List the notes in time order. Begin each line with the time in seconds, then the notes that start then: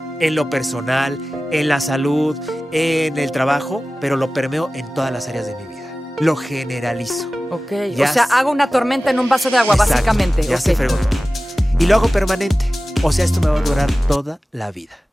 Already playing: C4 F4 F5 C6
1.33 C4 F4 D#5
2.35 G5
2.48 A#4
3.00 A#5
3.18 C4 F4 C5
3.50 C5
5.02 C4 F4 D#5
5.35 C4 F4 C5
6.18 A#4
6.87 C4 F4 C5
7.10 F4
7.20 F4
7.33 A#4
8.71 C4 F4 D#5
8.81 reverse cymbal
9.04 C4 F4 C5
9.73 F1 C4 F4 F5, kick, closed hi-hat, sub drop, maracas
9.85 F4 A#4 F5
9.96 open hi-hat, maracas
10.10 F1, maracas
10.20 kick, snare, closed hi-hat, maracas
10.31 C6, closed hi-hat
10.42 open hi-hat, maracas
10.56 closed hi-hat, maracas
10.65 F1, kick, closed hi-hat, maracas
10.89 G#1 C5, open hi-hat, maracas
11.02 kick, closed hi-hat, maracas
11.11 kick, snare, closed hi-hat, maracas
11.25 closed hi-hat
11.35 open hi-hat, maracas
11.48 closed hi-hat, maracas
11.58 kick, closed hi-hat, maracas
11.71 F1
11.80 open hi-hat, maracas
11.94 maracas
12.04 kick, snare, closed hi-hat, maracas
12.18 closed hi-hat
12.27 open hi-hat, maracas
12.41 closed hi-hat, maracas
12.51 kick, closed hi-hat, maracas
12.73 open hi-hat, maracas
12.87 closed hi-hat, maracas
12.96 kick, snare, closed hi-hat, maracas
13.10 F2, closed hi-hat
13.20 open hi-hat, maracas
13.33 closed hi-hat, maracas
13.43 F1 G#4, kick, closed hi-hat, maracas
13.56 A#4
13.66 open hi-hat, maracas
13.79 F1, maracas
13.89 kick, snare, closed hi-hat, maracas
14.02 closed hi-hat
14.12 open hi-hat, maracas